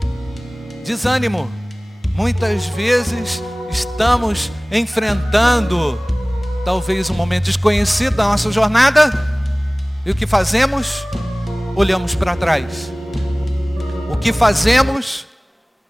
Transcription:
0.00 1.01 B2 medium
0.00 1.00 D#3 medium
0.00 1.00 A#3 soft
0.00 1.00 C#4 medium
0.00 0.32 A#4 loud
0.00 kick loud
0.00 ride medium
0.36 ride medium
0.70 ride medium
1.04 2.02 G#2 loud
1.04 snare loud
1.04 ride medium
1.38 ride medium
1.71 ride medium
2.04 3.03 F#2 medium
2.04 kick loud
2.04 ride medium
2.35 2.39 A4 medium
2.35 ride medium
2.39 2.71 F#4 medium
2.39 2.72 A#4 loud
2.71 3.04 G#4 medium
2.71 3.06 C#5 medium
2.71 snare soft
2.71 ride medium
3.05 4.04 F2 medium
3.05 4.37 F#4 medium
3.05 4.37 B4 loud
3.05 snare loud
3.05 ride medium
3.38 ride medium
3.72 kick medium
3.72 snare soft
3.72 ride medium
4.06 5.05 D#2 medium
4.06 4.52 D#3 soft
4.06 4.53 C#4 soft
4.06 4.53 A#4 soft
4.06 kick loud
4.06 ride medium
4.40 ride medium
4.74 ride medium
4.93 5.08 F#5 loud
5.07 6.06 C#2 loud
5.07 5.24 D#5 medium
5.07 snare loud
5.07 ride medium
5.25 5.41 F#5 loud
5.41 5.72 D#3 medium
5.41 5.72 A#3 soft
5.41 5.73 C#4 medium
5.41 5.58 D#5 loud
5.41 ride medium
5.58 5.74 C#5 loud
5.74 5.91 B4 loud
5.74 ride medium
5.90 6.07 C#5 medium
6.07 7.07 B1 medium
6.07 6.24 B4 loud
6.07 kick loud
6.07 ride medium
6.25 6.41 A#4 loud
6.41 7.07 B4 loud
6.41 ride medium
6.76 ride medium
7.10 8.08 F#1 medium
7.10 snare loud
7.10 ride medium
7.43 ride medium
7.77 8.10 D#5 loud
7.77 kick medium
7.77 ride medium
8.09 9.09 A#1 medium
8.09 8.55 D3 medium
8.09 8.55 G#3 soft
8.09 8.55 C#4 medium
8.09 kick loud
8.09 ride loud
8.45 ride medium
8.79 ride medium
9.12 10.09 C#2 medium
9.12 snare loud
9.12 ride medium
9.46 ride medium
9.79 ride medium
10.12 11.10 G#1 medium
10.12 kick loud
10.12 ride medium
10.46 ride medium
10.79 11.12 D5 loud
10.79 ride medium
11.12 12.10 A#1 loud
11.12 11.45 C#5 loud
11.12 snare loud
11.12 ride loud
11.47 13.43 F4 medium
11.47 13.43 A#4 loud
11.47 ride medium
11.80 kick medium
11.80 ride medium
12.11 13.11 D#2 medium
12.11 14.09 F3 medium
12.11 14.10 F#3 soft
12.11 14.10 C#4 medium
12.11 kick loud
12.11 ride loud
12.46 ride medium
12.81 ride medium
13.13 14.11 C#2 medium
13.13 snare loud
13.13 ride medium
13.47 ride medium
13.76 13.81 D5 medium
13.76 ride medium
13.81 14.12 A#4 medium
13.81 14.14 D#5 loud
14.14 14.97 A#1 medium
14.14 14.97 D3 medium
14.14 14.97 G#3 medium
14.14 14.97 C#4 medium
14.14 14.45 A#4 medium
14.14 14.47 D#5 loud
14.14 kick loud
14.47 14.79 A#4 medium
14.47 14.81 D#5 medium
14.47 kick medium
14.64 kick medium
14.80 14.97 G#4 medium
14.80 14.97 C#5 medium
14.80 kick medium

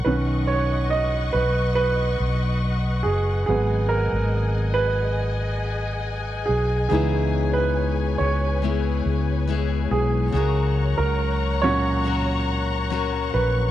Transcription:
0.00 6.87 F#5 soft
0.05 1.30 B1 medium
0.05 3.44 D#3 soft
0.05 3.45 B3 soft
0.05 3.45 C#4 soft
0.05 0.14 B4 medium
0.05 3.45 B4 soft
0.05 3.45 D#5 soft
0.05 3.45 C#6 medium
0.47 0.92 C#5 medium
0.90 1.35 D#5 medium
1.33 2.16 B1 medium
1.33 1.74 B4 medium
1.75 3.09 B4 medium
2.20 3.02 B1 medium
3.03 3.45 F#1 medium
3.03 3.45 G#4 medium
3.46 4.09 G#1 medium
3.46 6.87 F#3 soft
3.46 6.88 G#3 soft
3.46 6.88 B3 soft
3.46 3.92 G#4 medium
3.46 10.30 G#4 medium
3.46 6.88 D#5 soft
3.46 10.30 G#5 medium
3.89 4.78 A#4 medium
4.12 6.44 G#1 medium
4.74 6.52 B4 medium
6.46 6.88 B1 medium
6.46 6.87 G#4 medium
6.89 8.16 C#2 medium
6.89 8.62 C#3 medium
6.89 8.16 E3 soft
6.89 8.61 G#3 medium
6.89 8.16 B3 soft
6.89 8.62 B3 medium
6.89 8.16 D#4 soft
6.89 7.56 G#4 medium
6.89 10.30 B4 soft
6.89 10.31 C#5 soft
6.93 8.63 E4 medium
6.93 8.64 G#4 medium
7.53 8.21 B4 medium
8.18 9.02 C#2 medium
8.18 9.01 C#5 medium
8.62 9.46 G#3 soft
8.62 9.47 B3 soft
8.62 9.48 E4 soft
8.62 9.49 G#4 soft
9.05 9.87 C#2 medium
9.47 10.34 G#3 soft
9.47 10.34 B3 medium
9.47 10.35 E4 medium
9.47 10.35 G#4 medium
9.91 10.31 B1 medium
9.91 10.32 G#4 medium
10.32 10.94 C#2 medium
10.32 12.05 C#3 medium
10.32 12.04 F#3 medium
10.32 12.05 C#4 medium
10.32 12.06 F#4 medium
10.32 10.94 G#4 medium
10.32 13.70 C#5 soft
10.32 13.70 F#5 soft
10.32 13.70 A#5 medium
10.32 13.70 C#6 medium
10.37 12.06 A#4 medium
10.98 13.30 C#2 medium
10.98 11.64 A#4 medium
11.62 13.70 A#2 soft
11.62 13.70 F#3 soft
11.62 13.70 C#4 soft
11.62 12.44 C#5 medium
12.04 12.90 F#3 soft
12.04 12.91 C#4 medium
12.04 12.92 F#4 medium
12.04 12.92 A#4 medium
12.90 13.70 F#3 medium
12.90 13.70 C#4 soft
12.90 13.70 F#4 medium
12.90 13.70 A#4 medium
13.34 13.70 A#1 medium
13.34 13.44 B4 medium

